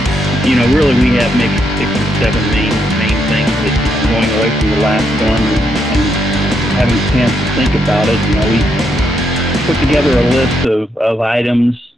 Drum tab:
CC |x-x-x-x-x-x-x-x-|x-x-x-x-x-x-x-x-|x-x-x-x-x-x-x-x-|x-x-x-x-x-x-x-x-|
SD |----o-------o---|----o-------o---|----o-------o---|----o-------o---|
BD |o------oo-o-----|o------oo-o-----|o------oo-o-----|o------oo-o---o-|

CC |x-x-x-x-x-x-x-x-|x-x-x-x-x-x-x-x-|x-x-x-x-x-x-x-x-|
SD |----o-------o---|----o-------o---|----o-------o---|
BD |-------oo-o-----|o------oo-o---o-|-------oo-o-----|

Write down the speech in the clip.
you know, really we have maybe six or seven main main things that you know going away from the last storm and and you know having a chance to think about it. You know, we put together a list of of items,